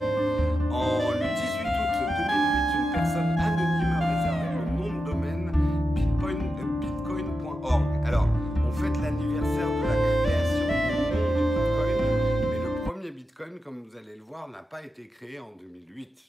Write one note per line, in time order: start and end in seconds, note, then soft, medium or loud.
0.00 0.35 G#2 medium
0.00 0.37 C4 medium
0.00 0.16 D4 medium
0.00 0.53 C5 medium
0.17 0.59 D4 medium
0.38 0.78 D#2 medium
0.38 1.24 C4 medium
0.60 0.87 D4 medium
0.78 1.21 G#2 medium
0.78 1.95 D#4 medium
0.78 0.99 C5 medium
0.99 1.23 D5 loud
1.21 1.64 F2 medium
1.21 1.67 C4 loud
1.21 1.64 E5 loud
1.65 1.87 C2 loud
1.65 2.09 C4 medium
1.65 2.10 F5 loud
1.89 2.31 D4 medium
2.08 2.50 F2 medium
2.08 2.52 C4 medium
2.08 2.28 G5 loud
2.29 2.73 D4 medium
2.29 2.95 G#5 loud
2.52 2.93 C2 medium
2.52 3.38 C4 medium
2.74 4.02 D4 medium
2.94 3.35 F2 medium
2.94 5.59 E3 medium
2.94 3.36 F5 medium
3.36 3.78 F2 loud
3.36 3.81 C4 medium
3.36 3.57 G#5 loud
3.57 3.81 G#5 medium
3.80 4.02 C2 medium
3.80 4.24 C4 medium
3.80 4.00 G5 medium
4.01 4.46 D4 medium
4.01 4.63 F5 medium
4.24 4.64 F2 medium
4.24 4.66 C4 medium
4.46 4.88 D4 medium
4.66 5.07 C2 medium
4.66 5.96 C4 medium
4.89 5.53 D4 medium
5.11 5.51 E2 medium
5.11 7.26 E4 medium
5.53 5.93 D2 loud
5.53 6.18 D4 medium
5.96 6.17 A1 medium
5.96 6.39 C4 medium
6.18 6.62 D4 medium
6.40 6.80 D2 medium
6.40 6.83 C4 medium
6.62 7.04 D4 medium
6.83 7.23 A1 medium
6.83 8.12 C4 medium
7.05 7.68 D4 medium
7.26 7.66 D2 medium
7.26 9.40 E4 medium
7.69 8.09 D2 loud
7.69 8.34 D4 loud
8.12 8.32 A1 loud
8.12 8.55 C4 medium
8.34 8.76 D4 medium
8.55 8.95 D2 medium
8.55 8.98 C4 medium
8.77 9.20 D4 medium
8.98 9.38 A1 medium
8.98 9.84 C4 medium
9.21 10.49 D4 medium
9.41 9.81 D2 medium
9.41 11.55 E4 medium
9.41 9.84 A4 medium
9.83 10.24 A1 loud
9.83 10.27 C4 loud
9.83 10.27 C5 loud
10.25 10.47 E2 loud
10.25 10.70 C4 medium
10.25 10.71 D5 loud
10.49 10.92 D4 medium
10.69 11.10 A1 medium
10.69 11.13 C4 medium
10.69 10.91 E5 loud
10.89 11.34 D4 medium
10.89 11.10 D5 loud
11.11 11.53 E2 medium
11.11 11.98 C4 loud
11.11 12.90 C5 medium
11.35 12.64 D4 medium
11.56 11.96 A1 medium
11.56 12.90 E4 medium
11.99 12.39 A1 loud
11.99 12.42 C4 loud
12.42 12.62 E2 loud
12.42 12.85 C4 medium
12.64 12.90 D4 medium
12.85 12.90 A1 medium
12.85 12.90 C4 medium